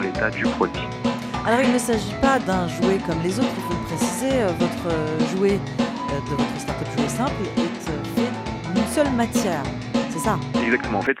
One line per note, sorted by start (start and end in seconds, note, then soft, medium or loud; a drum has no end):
0.00 0.13 E2 medium
0.00 0.13 C#3 loud
0.00 0.13 E3 soft
0.00 0.14 G#3 medium
0.00 0.15 D4 medium
0.00 0.15 E4 medium
0.00 0.15 F#4 loud
0.00 0.10 B4 medium
0.00 0.10 E5 medium
0.00 0.10 F#5 medium
0.00 ride medium
0.14 0.39 B1 medium
0.14 0.42 E2 medium
0.14 0.42 B2 medium
0.14 0.32 E3 medium
0.14 0.32 G#3 medium
0.14 0.32 D4 medium
0.14 0.31 E4 medium
0.14 0.26 B4 medium
0.14 0.44 D5 loud
0.14 0.26 E5 medium
0.14 0.26 F#5 medium
0.14 kick loud
0.14 ride medium
0.32 0.43 E3 soft
0.32 0.44 G#3 soft
0.32 0.44 D4 medium
0.32 0.44 E4 medium
0.32 0.40 B4 medium
0.32 0.40 E5 medium
0.32 0.40 B5 medium
0.32 ride medium
0.44 0.69 D2 medium
0.44 0.62 E2 medium
0.44 0.72 E2 medium
0.44 0.62 B2 medium
0.44 0.72 C#3 medium
0.44 0.62 E3 medium
0.44 0.62 G#3 medium
0.44 0.61 D4 loud
0.44 0.60 E4 medium
0.44 0.56 B4 medium
0.44 0.56 E5 medium
0.44 0.56 G#5 loud
0.44 snare loud
0.44 ride medium
0.61 0.75 E3 medium
0.61 0.75 G#3 medium
0.61 0.74 D4 medium
0.61 0.74 E4 medium
0.61 0.70 B4 medium
0.61 0.70 E5 medium
0.61 0.70 G#5 loud
0.61 ride medium
0.74 0.99 B1 loud
0.74 0.92 B2 medium
0.74 1.02 B2 medium
0.74 0.92 D#3 loud
0.74 1.02 F#3 loud
0.74 0.92 A3 loud
0.74 0.91 B3 medium
0.74 0.90 F#4 loud
0.74 0.85 B4 loud
0.74 0.85 D#5 loud
0.74 0.85 F#5 loud
0.74 kick loud
0.74 ride medium
0.91 1.02 A3 soft
0.91 1.03 B3 medium
0.91 1.03 F#4 medium
0.91 0.99 B4 medium
0.91 1.00 D#5 medium
0.91 1.00 F#5 loud
0.91 ride medium
1.03 1.21 B2 medium
1.03 1.28 B2 medium
1.03 1.31 B2 medium
1.03 1.21 D#3 medium
1.03 1.32 G#3 medium
1.03 1.21 A3 medium
1.03 1.20 B3 medium
1.03 1.19 F#4 medium
1.03 1.15 B4 medium
1.03 1.15 D#5 medium
1.03 1.15 F#5 loud
1.03 1.33 B5 loud
1.03 snare loud
1.03 ride medium
1.20 1.33 A3 soft
1.20 1.33 B3 medium
1.20 1.33 F#4 medium
1.20 1.29 B4 medium
1.20 1.29 D#5 medium
1.20 1.29 F#5 medium
1.20 snare soft
1.20 ride medium
1.33 1.48 B2 medium
1.33 1.61 B2 medium
1.33 1.51 D#3 medium
1.33 1.61 F#3 medium
1.33 1.51 A3 medium
1.33 1.51 B3 medium
1.33 1.49 F#4 medium
1.33 1.44 B4 medium
1.33 1.44 D#5 medium
1.33 1.44 F#5 medium
1.33 1.50 D6 loud
1.33 kick loud
1.33 ride medium
1.46 1.48 A#5 medium
1.50 1.61 A2 medium
1.50 1.62 A3 soft
1.50 1.63 B3 medium
1.50 1.63 F#4 medium
1.50 1.59 B4 medium
1.50 1.59 D#5 medium
1.50 1.59 F#5 medium
1.50 1.63 B5 loud
1.50 ride medium
1.62 1.88 D#2 medium
1.62 1.80 B2 medium
1.62 1.91 B2 medium
1.62 1.81 D#3 medium
1.62 1.91 G#3 medium
1.62 1.81 A3 medium
1.62 1.80 B3 medium
1.62 1.79 F#4 medium
1.62 1.91 A4 medium
1.62 1.74 B4 loud
1.62 1.74 D#5 medium
1.62 1.92 F#5 loud
1.62 1.74 F#5 medium
1.62 snare loud
1.62 ride medium
1.80 1.93 A3 soft
1.80 1.93 B3 medium
1.80 1.93 F#4 medium
1.80 1.88 B4 medium
1.80 1.88 D#5 medium
1.80 1.88 F#5 medium
1.80 ride medium
1.92 2.07 E1 loud
1.92 2.10 E2 medium
1.92 2.20 E2 medium
1.92 2.10 B2 medium
1.92 2.21 B2 loud
1.92 2.11 E3 medium
1.92 2.38 F#3 medium
1.92 2.38 G#3 medium
1.92 2.11 G#3 medium
1.92 2.10 D4 medium
1.92 2.38 D4 medium
1.92 2.09 E4 loud
1.92 kick loud
1.92 ride medium
2.08 2.20 E1 medium
2.08 2.23 D4 medium
2.08 2.23 E4 medium
2.08 2.09 D#5 medium
2.08 ride medium
2.12 2.22 E3 soft
2.12 2.22 G#3 soft
2.12 2.24 E5 loud
2.22 2.47 G#1 medium
2.22 2.50 E2 medium
2.22 2.40 E2 medium
2.22 2.40 B2 medium
2.22 2.50 C#3 medium
2.22 2.40 E3 medium
2.22 2.39 G#3 medium
2.22 2.39 D4 medium
2.22 2.38 E4 medium
2.22 2.41 F#5 medium
2.22 snare loud
2.22 ride medium
2.38 2.51 E3 soft
2.38 2.51 G#3 medium
2.38 2.52 D4 medium
2.38 2.52 E4 medium
2.38 2.39 D#5 medium
2.38 ride medium
2.42 2.53 E5 medium
2.52 2.77 B1 medium
2.52 2.80 E2 medium
2.52 2.80 B2 medium
2.52 2.70 E3 medium
2.52 2.70 G#3 medium
2.52 2.69 D4 medium
2.52 2.69 E4 medium
2.52 2.70 F#5 medium
2.52 kick loud
2.52 ride medium
2.66 2.82 E4 medium
2.66 2.68 D#5 medium
2.66 ride medium
2.71 2.81 E3 soft
2.71 2.82 G#3 medium
2.71 2.82 D4 medium
2.71 2.83 E5 loud
2.82 3.06 D2 medium
2.82 3.00 E2 medium
2.82 3.09 E2 medium
2.82 3.00 B2 medium
2.82 3.10 C#3 medium
2.82 3.00 E3 medium
2.82 2.99 G#3 medium
2.82 2.99 D4 medium
2.82 2.98 E4 medium
2.82 3.00 F#5 medium
2.82 snare loud
2.82 ride medium
2.99 3.10 E3 soft
2.99 3.12 G#3 soft
2.99 3.12 D4 soft
2.99 3.11 E4 medium
2.99 3.30 A5 loud
2.99 ride medium
3.11 3.36 A1 loud
3.11 3.29 A2 medium
3.11 3.39 A2 medium
3.11 3.29 E3 medium
3.11 3.39 E3 loud
3.11 3.29 G3 medium
3.11 3.29 C#4 medium
3.11 3.27 E4 loud
3.11 kick loud
3.11 ride medium
3.29 3.41 G3 medium
3.29 3.69 B3 medium
3.29 3.41 C#4 medium
3.29 3.70 C#4 medium
3.29 3.41 E4 medium
3.29 ride medium
3.41 3.59 A2 loud
3.41 3.66 A2 medium
3.41 3.69 A2 medium
3.41 3.59 E3 loud
3.41 3.69 F#3 medium
3.41 3.59 G3 loud
3.41 3.59 C#4 loud
3.41 3.58 E4 loud
3.41 snare loud
3.41 ride medium
3.57 3.71 C#4 medium
3.57 3.71 E4 medium
3.57 3.58 A#5 medium
3.57 snare soft
3.57 ride medium
3.61 3.71 G3 soft
3.61 3.89 B5 loud
3.71 3.85 A2 loud
3.71 3.99 A2 medium
3.71 3.89 E3 medium
3.71 3.99 E3 medium
3.71 3.89 G3 medium
3.71 3.88 C#4 medium
3.71 kick loud
3.71 ride loud
3.88 3.98 G2 medium
3.88 4.00 G3 medium
3.88 4.00 B3 soft
3.88 4.00 C#4 medium
3.88 4.00 E4 medium
3.88 4.02 A#5 medium
3.88 ride medium
4.00 4.25 E2 loud
4.00 4.18 A2 medium
4.00 4.28 A2 medium
4.00 4.18 E3 medium
4.00 4.28 F#3 loud
4.00 4.18 G3 medium
4.00 4.18 C#4 medium
4.00 4.16 E4 medium
4.00 4.19 A5 medium
4.00 snare loud
4.00 ride medium
4.18 4.31 G3 soft
4.18 4.31 C#4 medium
4.18 4.30 E4 medium
4.18 4.31 G5 medium
4.18 ride medium
4.30 4.45 E1 medium
4.30 4.58 E2 medium
4.30 4.48 E2 medium
4.30 4.48 B2 medium
4.30 4.58 B2 loud
4.30 4.48 E3 medium
4.30 4.52 F#3 medium
4.30 4.52 G#3 medium
4.30 4.47 G#3 medium
4.30 4.47 D4 medium
4.30 4.52 D4 medium
4.30 4.46 E4 medium
4.30 4.48 E5 medium
4.30 kick loud
4.30 ride medium
4.47 4.58 E1 medium
4.47 4.59 E3 soft
4.47 4.59 G#3 medium
4.47 4.59 D4 medium
4.47 4.60 E4 medium
4.47 4.61 G5 medium
4.47 ride medium
4.59 4.84 G#1 medium
4.59 4.77 E2 medium
4.59 4.87 E2 medium
4.59 4.77 B2 medium
4.59 4.87 C#3 medium
4.59 4.77 E3 medium
4.59 4.77 G#3 loud
4.59 4.76 D4 medium
4.59 4.75 E4 loud
4.59 4.78 E5 medium
4.59 snare loud
4.59 ride medium
4.77 4.88 E3 soft
4.77 4.89 G#3 soft
4.77 4.90 D4 medium
4.77 4.89 E4 medium
4.77 4.91 D5 medium
4.77 ride medium
4.90 5.14 B1 loud
4.90 5.17 E2 medium
4.90 5.17 B2 medium
4.90 5.07 E3 medium
4.90 5.07 G#3 medium
4.90 5.06 D4 medium
4.90 5.05 E4 medium
4.90 5.18 B4 medium
4.90 5.20 E5 loud
4.90 kick loud
4.90 ride medium
5.07 5.19 E3 soft
5.07 5.18 F#3 medium
5.07 5.19 G#3 soft
5.07 5.19 G#3 medium
5.07 5.19 D4 medium
5.07 5.19 E4 medium
5.07 ride medium
5.19 5.44 D2 medium
5.19 5.46 E2 medium
5.19 5.47 C#3 loud
5.19 5.37 G#3 medium
5.19 snare loud
5.19 ride medium
5.37 5.49 E3 medium
5.37 5.49 G#3 medium
5.37 5.49 D4 medium
5.37 5.49 E4 medium
5.37 ride medium
5.49 5.73 C#2 medium
5.49 5.76 E2 medium
5.49 5.66 E2 loud
5.49 5.67 B2 loud
5.49 5.77 B2 loud
5.49 5.67 E3 loud
5.49 5.70 F#3 medium
5.49 5.70 G#3 medium
5.49 5.67 G#3 loud
5.49 5.71 D4 medium
5.49 5.66 D4 loud
5.49 5.65 E4 loud
5.49 kick loud
5.49 ride medium
5.66 5.78 E3 soft
5.66 5.78 G#3 medium
5.66 5.79 D4 medium
5.66 5.79 E4 medium
5.66 ride medium
5.79 6.03 E2 medium
5.79 5.96 E2 medium
5.79 6.06 E2 medium
5.79 5.96 B2 medium
5.79 6.06 C#3 loud
5.79 5.96 E3 medium
5.79 5.96 G#3 loud
5.79 5.95 D4 loud
5.79 5.95 E4 loud
5.79 snare loud
5.79 ride medium
5.93 6.08 D4 medium
5.93 6.08 E4 medium
5.93 5.95 A#5 medium
5.93 snare soft
5.93 ride medium
5.97 6.07 E3 soft
5.97 6.07 G#3 soft
5.97 6.26 B5 loud
6.08 6.35 E2 medium
6.08 6.22 E2 medium
6.08 6.36 B2 loud
6.08 6.25 E3 medium
6.08 6.26 G#3 medium
6.08 6.25 D4 medium
6.08 6.24 E4 medium
6.08 kick loud
6.08 ride medium
6.25 6.36 D2 medium
6.25 6.37 E3 soft
6.25 6.37 F#3 medium
6.25 6.37 G#3 soft
6.25 6.37 G#3 medium
6.25 6.37 D4 medium
6.25 6.38 D4 medium
6.25 6.38 E4 medium
6.25 6.39 B5 medium
6.25 ride medium
6.38 6.68 B1 medium
6.38 6.55 E2 medium
6.38 6.65 E2 medium
6.38 6.55 B2 medium
6.38 6.65 C#3 medium
6.38 6.55 E3 medium
6.38 6.55 G#3 medium
6.38 6.54 D4 medium
6.38 6.54 E4 medium
6.38 6.56 G5 medium
6.38 snare loud
6.38 ride medium
6.55 6.67 E3 soft
6.55 6.68 G#3 soft
6.55 6.68 D4 medium
6.55 6.68 E4 medium
6.55 6.68 G5 medium
6.55 ride medium
6.67 6.82 A1 medium
6.67 6.85 A2 medium
6.67 6.95 A2 medium
6.67 6.85 E3 medium
6.67 6.95 E3 loud
6.67 7.12 G3 medium
6.67 6.85 G3 medium
6.67 7.13 B3 medium
6.67 7.13 C#4 medium
6.67 6.84 C#4 medium
6.67 6.83 E4 loud
6.67 6.86 E5 medium
6.67 kick loud
6.67 ride medium
6.84 6.95 A1 medium
6.84 6.97 G3 soft
6.84 6.97 C#4 soft
6.84 6.97 E4 medium
6.84 6.98 G5 medium
6.84 ride medium
6.97 7.22 C#2 medium
6.97 7.14 A2 medium
6.97 7.25 A2 medium
6.97 7.15 E3 medium
6.97 7.25 F#3 medium
6.97 7.15 G3 loud
6.97 7.15 C#4 medium
6.97 7.15 E5 medium
6.97 snare loud
6.97 ride medium
7.14 7.26 G3 soft
7.14 7.27 C#4 medium
7.14 7.27 E4 medium
7.14 7.28 E5 loud
7.14 ride medium
7.26 7.51 E2 medium
7.26 7.54 A2 medium
7.26 7.44 E3 medium
7.26 7.54 E3 medium
7.26 7.43 G3 soft
7.26 7.44 G3 medium
7.26 7.43 B3 soft
7.26 7.44 C#4 medium
7.26 7.43 C#4 medium
7.26 7.42 E4 medium
7.26 7.56 A4 medium
7.26 7.57 C#5 loud
7.26 kick loud
7.26 ride medium
7.44 7.56 G3 soft
7.44 7.56 C#4 soft
7.44 7.56 E4 medium
7.44 ride medium
7.56 7.81 G2 loud
7.56 7.74 A2 medium
7.56 7.84 A2 medium
7.56 7.74 E3 medium
7.56 7.84 F#3 medium
7.56 7.74 G3 medium
7.56 7.73 C#4 medium
7.56 7.72 E4 loud
7.56 snare loud
7.56 ride medium
7.73 7.85 G3 medium
7.73 7.86 C#4 medium
7.73 7.86 E4 medium
7.73 ride medium
7.86 8.11 F#2 loud
7.86 8.03 A2 loud
7.86 8.14 A2 medium
7.86 8.04 E3 loud
7.86 8.14 E3 loud
7.86 8.04 G3 loud
7.86 8.32 B3 medium
7.86 8.03 C#4 loud
7.86 8.33 C#4 medium
7.86 8.02 E4 loud
7.86 kick loud
7.86 ride medium
8.03 8.15 G3 medium
8.03 8.15 C#4 medium
8.03 8.16 E4 medium
8.03 ride medium
8.15 8.33 A2 medium
8.15 8.43 A2 medium
8.15 8.40 A2 loud
8.15 8.33 E3 loud
8.15 8.43 F#3 loud
8.15 8.33 G3 medium
8.15 8.33 C#4 medium
8.15 8.32 E4 loud
8.15 8.34 F#5 loud
8.15 snare loud
8.15 ride medium
8.31 8.45 G3 medium
8.31 8.45 G3 soft
8.31 8.45 B3 soft
8.31 8.45 C#4 medium
8.31 8.46 C#4 medium
8.31 8.46 E4 medium
8.31 8.33 G#5 medium
8.31 ride medium
8.36 8.63 A5 loud
8.45 8.73 A2 medium
8.45 8.60 A2 medium
8.45 8.63 E3 medium
8.45 8.73 E3 loud
8.45 8.63 G3 medium
8.45 8.62 C#4 medium
8.45 8.61 E4 medium
8.45 kick loud
8.45 ride medium
8.63 8.73 G2 loud
8.63 8.75 G3 medium
8.63 8.75 C#4 medium
8.63 8.75 E4 medium
8.63 8.76 F#5 loud
8.63 ride medium
8.75 9.00 E2 medium
8.75 8.93 A2 medium
8.75 9.03 A2 medium
8.75 8.93 E3 medium
8.75 9.03 F#3 medium
8.75 8.93 G3 medium
8.75 8.92 C#4 medium
8.75 8.92 E4 medium
8.75 8.93 E5 medium
8.75 snare loud
8.75 ride medium
8.93 9.05 G3 medium
8.93 9.06 C#4 medium
8.93 9.05 E4 medium
8.93 9.21 B4 medium
8.93 9.23 E5 loud
8.93 ride medium
9.05 9.19 E1 loud
9.05 9.22 E2 medium
9.05 9.32 E2 medium
9.05 9.22 B2 medium
9.05 9.32 B2 loud
9.05 9.22 E3 medium
9.05 9.22 G#3 medium
9.05 9.22 D4 loud
9.05 9.21 E4 loud
9.05 kick loud
9.05 ride loud
9.22 9.33 E1 loud
9.22 9.34 E3 soft
9.22 9.34 G#3 medium
9.22 9.34 D4 medium
9.22 9.35 E4 medium
9.22 ride medium
9.35 9.59 G#1 medium
9.35 9.52 E2 medium
9.35 9.62 E2 medium
9.35 9.52 B2 loud
9.35 9.62 C#3 loud
9.35 9.52 E3 loud
9.35 9.52 G#3 loud
9.35 9.51 D4 loud
9.35 9.50 E4 loud
9.35 snare loud
9.35 ride medium
9.52 9.63 E3 soft
9.52 9.71 F#3 medium
9.52 9.64 G#3 medium
9.52 9.71 G#3 medium
9.52 9.64 D4 medium
9.52 9.71 D4 medium
9.52 9.64 E4 medium
9.52 ride medium
9.64 9.89 B1 loud
9.64 9.92 E2 medium
9.64 9.92 B2 loud
9.64 9.82 E3 medium
9.64 9.82 G#3 medium
9.64 9.82 D4 medium
9.64 9.80 E4 medium
9.64 kick loud
9.64 ride loud
9.81 9.94 E3 medium
9.81 9.94 G#3 medium
9.81 9.95 D4 medium
9.81 9.94 E4 medium
9.81 ride medium
9.94 10.18 D2 medium
9.94 10.22 E2 medium
9.94 10.12 E2 medium
9.94 10.12 B2 loud
9.94 10.22 C#3 medium
9.94 10.12 E3 medium
9.94 10.12 G#3 loud
9.94 10.12 D4 loud
9.94 10.11 E4 loud
9.94 snare loud
9.94 ride medium
10.12 10.24 E3 soft
10.12 10.24 G#3 medium
10.12 10.24 D4 medium
10.12 10.24 E4 medium
10.12 10.42 B5 loud
10.12 ride medium
10.24 10.48 C#2 medium
10.24 10.51 E2 medium
10.24 10.42 E2 medium
10.24 10.51 B2 medium
10.24 10.42 B2 medium
10.24 10.42 E3 medium
10.24 10.45 F#3 medium
10.24 10.45 G#3 medium
10.24 10.42 G#3 medium
10.24 10.46 D4 medium
10.24 10.41 D4 medium
10.24 10.40 E4 medium
10.24 kick loud
10.24 ride medium
10.42 10.54 E3 soft
10.42 10.54 G#3 medium
10.42 10.54 D4 medium
10.42 10.54 E4 medium
10.42 ride medium
10.54 10.81 E2 medium
10.54 10.78 E2 medium
10.54 10.71 E2 medium
10.54 10.71 B2 medium
10.54 10.81 C#3 medium
10.54 10.71 E3 medium
10.54 10.72 G#3 medium
10.54 10.71 D4 medium
10.54 10.71 E4 loud
10.54 10.72 B5 medium
10.54 snare loud
10.54 ride medium
10.71 10.83 E3 soft
10.71 10.83 G#3 medium
10.71 10.84 D4 medium
10.71 10.84 E4 medium
10.71 10.84 G#5 medium
10.71 ride medium
10.82 10.98 E2 medium
10.82 11.06 E2 medium
10.82 11.06 B2 loud
10.82 11.01 E3 medium
10.82 11.01 G#3 medium
10.82 11.01 D4 medium
10.82 10.84 G5 medium
10.82 kick loud
10.82 ride medium
10.86 11.00 E4 medium
10.86 11.06 G#5 loud
11.01 11.06 D2 medium
11.01 11.06 E3 soft
11.01 11.06 G#3 medium
11.01 11.06 D4 medium
11.01 11.06 E4 medium
11.01 ride medium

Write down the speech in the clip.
l'état du produit. Alors il ne s'agit pas d'un jouet comme les autres, il faut le préciser, votre jouet de votre startup Jouet Simple est fait en une seule matière. C'est ça? Exactement. En fait,